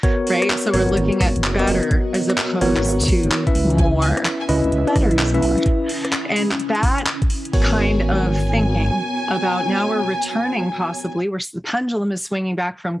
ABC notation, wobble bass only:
X:1
M:4/4
L:1/16
Q:"Swing 16ths" 1/4=128
K:G#m
V:1 name="Wobble bass" clef=bass
z6 G,,, G,,, G,,, z G,, F,,,3 F,,, z | z6 G,,, G,,,2 D,, z F,,, z2 C,,2- | C,,3 z3 C,, C,, C,, z G,,, B,,,3 B,,, z | z16 |
G,,,12 z4 | z16 |]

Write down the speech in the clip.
right? So we're looking at better as opposed to more. Better is more. And that kind of thinking about now we're returning possibly where the pendulum is swinging back from